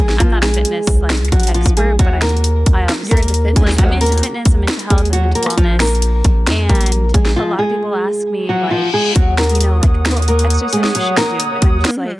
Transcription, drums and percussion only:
0.09 snare medium
0.20 kick loud
0.20 closed hi-hat medium
0.43 finger snap medium
0.43 cross-stick medium
0.43 snare loud
0.43 closed hi-hat soft
0.43 open hi-hat medium
0.54 closed hi-hat medium
0.65 closed hi-hat medium
0.87 kick medium
0.87 closed hi-hat medium
1.10 finger snap loud
1.10 snare loud
1.10 closed hi-hat soft
1.17 closed hi-hat medium
1.25 closed hi-hat medium
1.32 kick loud
1.32 closed hi-hat medium
1.40 closed hi-hat medium
1.43 closed hi-hat medium
1.47 closed hi-hat medium
1.54 closed hi-hat soft
1.66 kick medium
1.66 closed hi-hat medium
1.77 closed hi-hat medium
1.99 kick loud
1.99 closed hi-hat medium
2.22 finger snap medium
2.22 snare medium
2.22 closed hi-hat medium
2.22 open hi-hat medium
2.29 closed hi-hat soft
2.37 closed hi-hat soft
2.44 closed hi-hat medium
2.66 kick medium
2.66 closed hi-hat medium
2.89 finger snap medium
2.89 snare loud
2.89 closed hi-hat medium
3.11 kick loud
3.11 closed hi-hat soft
3.17 closed hi-hat medium
3.23 closed hi-hat medium
3.28 closed hi-hat medium
3.34 closed hi-hat medium
3.56 kick medium
3.56 closed hi-hat medium
3.67 snare medium
3.78 kick loud
3.78 closed hi-hat medium
4.01 closed hi-hat medium
4.01 open hi-hat medium
4.06 closed hi-hat medium
4.12 closed hi-hat medium
4.18 closed hi-hat medium
4.23 closed hi-hat medium
4.45 kick medium
4.45 closed hi-hat medium
4.68 finger snap loud
4.68 snare loud
4.68 closed hi-hat medium
4.79 closed hi-hat medium
4.90 kick loud
4.90 closed hi-hat medium
4.98 closed hi-hat medium
5.05 closed hi-hat soft
5.13 closed hi-hat medium
5.35 closed hi-hat medium
5.43 cross-stick medium
5.43 closed hi-hat medium
5.50 closed hi-hat medium
5.58 kick loud
5.58 closed hi-hat medium
5.80 finger snap medium
5.80 snare medium
5.80 closed hi-hat medium
5.80 open hi-hat medium
5.87 closed hi-hat medium
5.95 closed hi-hat soft
6.02 closed hi-hat medium
6.24 kick medium
6.24 closed hi-hat medium
6.47 finger snap medium
6.47 snare loud
6.47 closed hi-hat medium
6.69 kick loud
6.69 closed hi-hat soft
6.75 closed hi-hat medium
6.81 closed hi-hat medium
6.86 closed hi-hat medium
6.92 closed hi-hat medium
7.14 kick medium
7.14 closed hi-hat medium
7.25 snare medium
9.16 kick loud
9.16 closed hi-hat medium
9.38 finger snap medium
9.38 snare loud
9.38 closed hi-hat soft
9.44 closed hi-hat soft
9.49 closed hi-hat medium
9.55 closed hi-hat medium
9.61 closed hi-hat medium
9.83 kick medium
9.83 closed hi-hat medium
10.05 finger snap medium
10.05 snare loud
10.05 closed hi-hat medium
10.11 closed hi-hat medium
10.17 closed hi-hat medium
10.22 closed hi-hat soft
10.28 closed hi-hat medium
10.39 closed hi-hat medium
10.50 closed hi-hat medium
10.73 closed hi-hat medium
10.84 snare medium
10.95 closed hi-hat medium
11.17 finger snap medium
11.17 snare loud
11.17 open hi-hat medium
11.40 closed hi-hat medium
11.62 kick medium
11.62 closed hi-hat medium
11.85 finger snap loud
11.85 snare loud
11.85 closed hi-hat medium

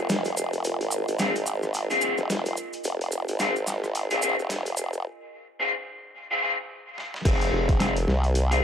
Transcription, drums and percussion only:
0.09 snare loud
0.09 closed hi-hat medium
0.09 maracas medium
0.25 closed hi-hat medium
0.25 maracas soft
0.37 maracas medium
0.53 closed hi-hat soft
0.53 maracas soft
0.64 closed hi-hat medium
0.64 maracas soft
0.81 closed hi-hat soft
0.91 maracas medium
1.08 closed hi-hat soft
1.08 maracas soft
1.19 snare loud
1.19 closed hi-hat medium
1.19 maracas medium
1.36 closed hi-hat soft
1.36 maracas soft
1.46 maracas medium
1.63 cross-stick soft
1.63 maracas soft
1.74 closed hi-hat medium
1.74 maracas medium
1.90 closed hi-hat medium
1.90 maracas soft
2.01 maracas medium
2.18 cross-stick soft
2.18 maracas soft
2.30 snare loud
2.30 closed hi-hat medium
2.30 maracas soft
2.46 closed hi-hat medium
2.46 maracas soft
2.57 maracas medium
2.73 closed hi-hat soft
2.73 maracas soft
2.84 closed hi-hat medium
2.84 maracas soft
3.01 closed hi-hat soft
3.12 maracas medium
3.28 closed hi-hat soft
3.28 maracas soft
3.39 snare loud
3.39 closed hi-hat medium
3.39 maracas medium
3.56 maracas soft
3.67 snare medium
3.67 maracas medium
3.84 cross-stick soft
3.84 maracas soft
3.95 closed hi-hat medium
3.95 maracas soft
4.11 closed hi-hat medium
4.11 maracas soft
4.22 maracas medium
4.39 maracas soft
4.50 snare loud
4.50 closed hi-hat medium
4.50 maracas soft
4.66 closed hi-hat medium
4.66 maracas soft
4.77 maracas medium
4.93 maracas soft
6.98 snare medium
7.14 snare medium
7.25 kick loud
7.25 closed hi-hat medium
7.25 crash loud
7.38 closed hi-hat soft
7.41 closed hi-hat medium
7.69 kick loud
7.69 closed hi-hat soft
7.80 snare loud
7.80 closed hi-hat medium
7.97 closed hi-hat medium
8.08 snare medium
8.24 closed hi-hat soft
8.35 closed hi-hat medium
8.52 closed hi-hat medium

